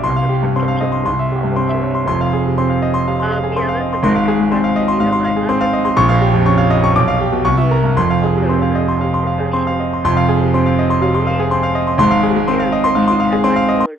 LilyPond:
<<
  \new Staff \with { instrumentName = "Grand piano" } { \time 4/4 \key f \minor \tempo 4 = 122 << { c'''8 r4. c'''8 r4. | c'''8 r2. r8 | c'''8 r2. r8 | des'''8 r4. d'''8 r8 des'''8 r8 |
c'''8 r2. r8 | c'''8 r2. r8 | c'''8 r2. r8 | } \\ { r16 f''16 g'16 g,16 c'''16 f''16 ees''16 c'''16 r16 e''16 g'16 g,16 c'''16 e''16 des''16 c'''16 | r16 f''16 aes'16 c16 c'''16 f''16 ees''16 c'''16 f''16 c'''16 f''16 aes'16 c'''16 f''16 ees''16 c'''16 | r16 f''16 aes'16 aes16 c'''16 f''16 ees''16 c'''16 f''16 c'''16 f''16 aes'16 c'''16 f''16 ees''16 c'''16 | r16 f''16 g'16 f,16 des'''16 f''16 ees''16 des'''16 r16 f''16 g'16 b,16 r16 e''16 bes'16 g,16 |
r16 f''16 aes'16 c16 c'''16 f''16 ees''16 c'''16 f''16 c'''16 f''16 aes'16 c'''16 f''16 ees''16 c'''16 | r16 f''16 aes'16 c16 c'''16 f''16 ees''16 c'''16 f''16 c'''16 f''16 aes'16 c'''16 f''16 ees''16 c'''16 | r16 f''16 aes'16 aes16 c'''16 f''16 ees''16 c'''16 f''16 c'''16 f''16 aes'16 c'''16 f''16 ees''16 c'''16 | } >> }
  \new Staff \with { instrumentName = "Grand piano" } { \clef bass \time 4/4 \key f \minor c,4 c'8 r8 c,4 c'8 r8 | <f,, f,>4 c'8 r8 c8 r8 c'8 r8 | <aes,, aes,>4 c'8 r8 aes,4 c'8 r8 | bes,,4 des'8 r8 b,,4 c,4 |
<f,, f,>4 c'8 r8 c8 r8 c'8 r8 | <f,, f,>4 c'8 r8 c8 r8 c'8 r8 | <aes,, aes,>4 c'8 r8 aes,4 c'8 r8 | }
>>